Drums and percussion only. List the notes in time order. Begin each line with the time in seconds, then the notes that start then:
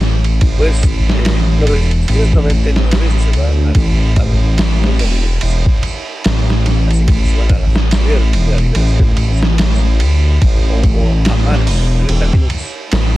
0.00 snare, ride
0.24 ride
0.41 kick, ride
0.83 kick, ride
1.09 snare
1.25 snare, ride
1.67 ride
1.91 ride
2.08 ride
2.33 kick
2.50 ride
2.76 snare
2.91 snare, ride
3.33 ride
3.75 kick, ride
4.16 kick, ride
4.58 snare, ride
4.84 snare
4.99 open hi-hat
5.41 ride
5.66 kick
5.83 ride
6.24 snare, ride
6.50 snare
6.66 snare, ride
6.91 ride
7.08 kick, ride
7.50 kick, ride
7.76 snare
7.91 snare, ride
8.33 ride
8.58 ride
8.75 ride
9.00 kick
9.17 ride
9.43 snare
9.58 snare, ride
10.00 ride
10.42 kick, ride
10.83 kick, ride
11.25 snare, ride
11.52 snare
11.67 open hi-hat
12.09 ride
12.33 kick
12.50 ride
12.92 snare, ride